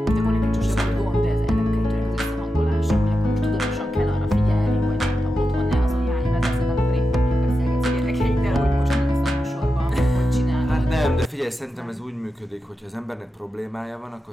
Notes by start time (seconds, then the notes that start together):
Already playing: C#3 C#4 E4 G#4
0.07 A1 A3, kick
0.25 E4
0.42 C#4
0.60 G#1 E4
0.77 C#4, clap
0.96 E4
1.13 A1 G#4
1.30 E4
1.48 A1 A3, kick
1.66 E4
1.84 C#4
2.02 E4
2.19 C#4, clap
2.37 E4
2.54 D#2 G#4
2.72 E4
2.89 G#1 G#2, kick
3.06 D#4
3.24 B3
3.42 D#4
3.60 B3, clap
3.77 D#4
3.95 F#1 G#4
4.13 D#4
4.31 G#1 G#2, kick
4.48 D#4
4.66 B3
4.82 D#4
4.99 F#1 B3, clap
5.18 D#4
5.36 F#1 G#4
5.54 D#4
5.71 B1 B2, kick
5.90 E4
6.07 B3
6.25 A1 E4
6.43 B3, clap
6.60 E4
6.77 B1 A4
6.96 E4
7.13 B1 B2, kick
7.31 E4
7.48 B3
7.66 E4
7.85 B3, clap
8.03 E4
8.20 G#1 A4
8.37 E4
8.54 C#2 C#3, kick
8.72 E4
8.90 C#4, clap
9.09 E4
9.26 C#4, clap
9.45 E4
9.62 B1 G#4
9.80 E4
9.97 B1 B2, kick
10.15 D#4
10.34 B3
10.52 D#4
10.69 A1 B3
10.87 D#4
11.04 E1 A4
11.22 snare